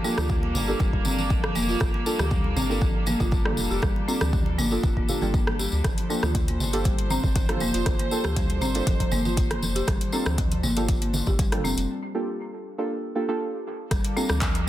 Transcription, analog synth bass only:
0, 0, Header, 1, 2, 480
1, 0, Start_track
1, 0, Key_signature, -2, "minor"
1, 0, Tempo, 504202
1, 1724, Time_signature, 4, 2, 24, 8
1, 13977, End_track
2, 0, Start_track
2, 0, Title_t, "Analog synth bass"
2, 0, Program_c, 0, 38
2, 169, Note_on_c, 0, 38, 95
2, 522, Note_on_c, 0, 31, 96
2, 537, Note_off_c, 0, 38, 0
2, 708, Note_off_c, 0, 31, 0
2, 762, Note_on_c, 0, 29, 83
2, 948, Note_off_c, 0, 29, 0
2, 1001, Note_on_c, 0, 31, 77
2, 1439, Note_off_c, 0, 31, 0
2, 1482, Note_on_c, 0, 29, 90
2, 1668, Note_off_c, 0, 29, 0
2, 1721, Note_on_c, 0, 31, 98
2, 1818, Note_off_c, 0, 31, 0
2, 2088, Note_on_c, 0, 38, 95
2, 2441, Note_on_c, 0, 31, 93
2, 2455, Note_off_c, 0, 38, 0
2, 3000, Note_off_c, 0, 31, 0
2, 3049, Note_on_c, 0, 31, 102
2, 3359, Note_off_c, 0, 31, 0
2, 3403, Note_on_c, 0, 29, 84
2, 3499, Note_off_c, 0, 29, 0
2, 3530, Note_on_c, 0, 29, 102
2, 3616, Note_off_c, 0, 29, 0
2, 3642, Note_on_c, 0, 31, 101
2, 3739, Note_off_c, 0, 31, 0
2, 4010, Note_on_c, 0, 38, 96
2, 4362, Note_on_c, 0, 31, 96
2, 4377, Note_off_c, 0, 38, 0
2, 4548, Note_off_c, 0, 31, 0
2, 4603, Note_on_c, 0, 29, 84
2, 4788, Note_off_c, 0, 29, 0
2, 4971, Note_on_c, 0, 31, 82
2, 5402, Note_off_c, 0, 31, 0
2, 5450, Note_on_c, 0, 38, 88
2, 5536, Note_off_c, 0, 38, 0
2, 5562, Note_on_c, 0, 31, 100
2, 5659, Note_off_c, 0, 31, 0
2, 5930, Note_on_c, 0, 38, 96
2, 6283, Note_on_c, 0, 31, 92
2, 6297, Note_off_c, 0, 38, 0
2, 6841, Note_off_c, 0, 31, 0
2, 6889, Note_on_c, 0, 31, 102
2, 7199, Note_off_c, 0, 31, 0
2, 7244, Note_on_c, 0, 29, 83
2, 7340, Note_off_c, 0, 29, 0
2, 7371, Note_on_c, 0, 29, 102
2, 7457, Note_off_c, 0, 29, 0
2, 7482, Note_on_c, 0, 31, 102
2, 7579, Note_off_c, 0, 31, 0
2, 7851, Note_on_c, 0, 38, 97
2, 8203, Note_on_c, 0, 31, 93
2, 8218, Note_off_c, 0, 38, 0
2, 8389, Note_off_c, 0, 31, 0
2, 8442, Note_on_c, 0, 29, 84
2, 8628, Note_off_c, 0, 29, 0
2, 8683, Note_on_c, 0, 31, 80
2, 9119, Note_off_c, 0, 31, 0
2, 9163, Note_on_c, 0, 29, 89
2, 9348, Note_off_c, 0, 29, 0
2, 9402, Note_on_c, 0, 31, 103
2, 9499, Note_off_c, 0, 31, 0
2, 9769, Note_on_c, 0, 38, 93
2, 10123, Note_on_c, 0, 31, 96
2, 10137, Note_off_c, 0, 38, 0
2, 10681, Note_off_c, 0, 31, 0
2, 10730, Note_on_c, 0, 31, 99
2, 11040, Note_off_c, 0, 31, 0
2, 11081, Note_on_c, 0, 29, 86
2, 11178, Note_off_c, 0, 29, 0
2, 11207, Note_on_c, 0, 29, 106
2, 11295, Note_off_c, 0, 29, 0
2, 13243, Note_on_c, 0, 31, 105
2, 13339, Note_off_c, 0, 31, 0
2, 13611, Note_on_c, 0, 38, 97
2, 13977, Note_off_c, 0, 38, 0
2, 13977, End_track
0, 0, End_of_file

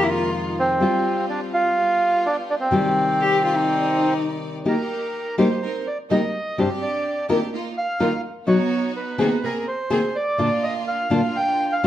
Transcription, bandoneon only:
0, 0, Header, 1, 2, 480
1, 0, Start_track
1, 0, Tempo, 479233
1, 811, Time_signature, 4, 2, 24, 8
1, 11888, End_track
2, 0, Start_track
2, 0, Title_t, "Bandoneon"
2, 0, Program_c, 0, 23
2, 0, Note_on_c, 0, 58, 75
2, 303, Note_off_c, 0, 58, 0
2, 596, Note_on_c, 0, 60, 82
2, 1260, Note_off_c, 0, 60, 0
2, 1300, Note_on_c, 0, 62, 81
2, 1405, Note_off_c, 0, 62, 0
2, 1540, Note_on_c, 0, 65, 95
2, 2264, Note_on_c, 0, 62, 83
2, 2274, Note_off_c, 0, 65, 0
2, 2368, Note_off_c, 0, 62, 0
2, 2506, Note_on_c, 0, 62, 83
2, 2556, Note_off_c, 0, 62, 0
2, 2611, Note_on_c, 0, 60, 86
2, 4141, Note_off_c, 0, 60, 0
2, 4692, Note_on_c, 0, 70, 63
2, 5364, Note_off_c, 0, 70, 0
2, 5397, Note_on_c, 0, 72, 67
2, 5881, Note_on_c, 0, 74, 69
2, 5892, Note_off_c, 0, 72, 0
2, 5988, Note_off_c, 0, 74, 0
2, 6124, Note_on_c, 0, 75, 90
2, 6606, Note_on_c, 0, 72, 67
2, 6611, Note_off_c, 0, 75, 0
2, 6710, Note_off_c, 0, 72, 0
2, 6833, Note_on_c, 0, 74, 75
2, 7275, Note_off_c, 0, 74, 0
2, 7788, Note_on_c, 0, 77, 83
2, 8226, Note_off_c, 0, 77, 0
2, 8491, Note_on_c, 0, 73, 72
2, 8935, Note_off_c, 0, 73, 0
2, 8979, Note_on_c, 0, 71, 68
2, 9462, Note_on_c, 0, 70, 74
2, 9466, Note_off_c, 0, 71, 0
2, 9679, Note_off_c, 0, 70, 0
2, 9695, Note_on_c, 0, 72, 74
2, 10172, Note_on_c, 0, 74, 88
2, 10185, Note_off_c, 0, 72, 0
2, 10651, Note_on_c, 0, 75, 76
2, 10664, Note_off_c, 0, 74, 0
2, 10758, Note_off_c, 0, 75, 0
2, 10897, Note_on_c, 0, 77, 84
2, 11381, Note_on_c, 0, 79, 94
2, 11388, Note_off_c, 0, 77, 0
2, 11744, Note_on_c, 0, 77, 80
2, 11750, Note_off_c, 0, 79, 0
2, 11888, Note_off_c, 0, 77, 0
2, 11888, End_track
0, 0, End_of_file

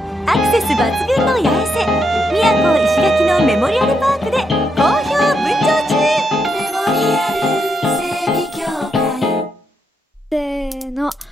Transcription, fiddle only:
0, 0, Header, 1, 2, 480
1, 0, Start_track
1, 0, Tempo, 553506
1, 305, Time_signature, 4, 2, 24, 8
1, 9786, End_track
2, 0, Start_track
2, 0, Title_t, "Fiddle"
2, 0, Program_c, 0, 110
2, 323, Note_on_c, 0, 80, 96
2, 537, Note_off_c, 0, 80, 0
2, 555, Note_on_c, 0, 81, 95
2, 682, Note_on_c, 0, 80, 91
2, 695, Note_off_c, 0, 81, 0
2, 789, Note_off_c, 0, 80, 0
2, 799, Note_on_c, 0, 80, 100
2, 904, Note_off_c, 0, 80, 0
2, 1038, Note_on_c, 0, 77, 75
2, 1143, Note_off_c, 0, 77, 0
2, 1270, Note_on_c, 0, 75, 87
2, 1754, Note_on_c, 0, 77, 99
2, 1767, Note_off_c, 0, 75, 0
2, 1992, Note_on_c, 0, 75, 110
2, 2005, Note_off_c, 0, 77, 0
2, 3907, Note_off_c, 0, 75, 0
2, 4148, Note_on_c, 0, 80, 101
2, 4369, Note_off_c, 0, 80, 0
2, 4387, Note_on_c, 0, 81, 97
2, 4443, Note_off_c, 0, 81, 0
2, 4521, Note_on_c, 0, 80, 96
2, 4569, Note_off_c, 0, 80, 0
2, 4629, Note_on_c, 0, 80, 105
2, 4874, Note_on_c, 0, 81, 102
2, 4887, Note_off_c, 0, 80, 0
2, 5109, Note_off_c, 0, 81, 0
2, 5117, Note_on_c, 0, 81, 112
2, 5593, Note_on_c, 0, 77, 92
2, 5606, Note_off_c, 0, 81, 0
2, 5827, Note_off_c, 0, 77, 0
2, 5832, Note_on_c, 0, 77, 96
2, 7717, Note_off_c, 0, 77, 0
2, 9786, End_track
0, 0, End_of_file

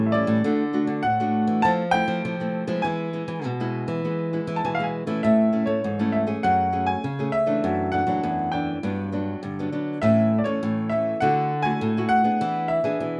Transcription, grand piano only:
0, 0, Header, 1, 2, 480
1, 0, Start_track
1, 0, Tempo, 598205
1, 360, Time_signature, 4, 2, 24, 8
1, 10588, End_track
2, 0, Start_track
2, 0, Title_t, "Grand piano"
2, 0, Program_c, 0, 0
2, 51, Note_on_c, 0, 76, 57
2, 97, Note_on_c, 0, 74, 84
2, 113, Note_off_c, 0, 76, 0
2, 823, Note_on_c, 0, 78, 96
2, 852, Note_off_c, 0, 74, 0
2, 1302, Note_on_c, 0, 81, 107
2, 1328, Note_off_c, 0, 78, 0
2, 1359, Note_off_c, 0, 81, 0
2, 1536, Note_on_c, 0, 79, 110
2, 2238, Note_off_c, 0, 79, 0
2, 2264, Note_on_c, 0, 80, 94
2, 3632, Note_off_c, 0, 80, 0
2, 3661, Note_on_c, 0, 81, 80
2, 3731, Note_on_c, 0, 80, 69
2, 3741, Note_off_c, 0, 81, 0
2, 3809, Note_on_c, 0, 77, 75
2, 3812, Note_off_c, 0, 80, 0
2, 3879, Note_on_c, 0, 80, 66
2, 3887, Note_off_c, 0, 77, 0
2, 3959, Note_off_c, 0, 80, 0
2, 4197, Note_on_c, 0, 76, 92
2, 4536, Note_off_c, 0, 76, 0
2, 4540, Note_on_c, 0, 73, 76
2, 4887, Note_off_c, 0, 73, 0
2, 4914, Note_on_c, 0, 76, 80
2, 4969, Note_off_c, 0, 76, 0
2, 5161, Note_on_c, 0, 78, 96
2, 5498, Note_off_c, 0, 78, 0
2, 5509, Note_on_c, 0, 80, 90
2, 5851, Note_off_c, 0, 80, 0
2, 5875, Note_on_c, 0, 76, 98
2, 6328, Note_off_c, 0, 76, 0
2, 6352, Note_on_c, 0, 78, 97
2, 6833, Note_on_c, 0, 79, 78
2, 6853, Note_off_c, 0, 78, 0
2, 7765, Note_off_c, 0, 79, 0
2, 8037, Note_on_c, 0, 76, 100
2, 8322, Note_off_c, 0, 76, 0
2, 8333, Note_on_c, 0, 74, 56
2, 8379, Note_on_c, 0, 73, 76
2, 8396, Note_off_c, 0, 74, 0
2, 8724, Note_off_c, 0, 73, 0
2, 8742, Note_on_c, 0, 76, 86
2, 8974, Note_off_c, 0, 76, 0
2, 8991, Note_on_c, 0, 78, 97
2, 9328, Note_on_c, 0, 80, 98
2, 9366, Note_off_c, 0, 78, 0
2, 9677, Note_off_c, 0, 80, 0
2, 9698, Note_on_c, 0, 78, 111
2, 10156, Note_off_c, 0, 78, 0
2, 10177, Note_on_c, 0, 76, 91
2, 10588, Note_off_c, 0, 76, 0
2, 10588, End_track
0, 0, End_of_file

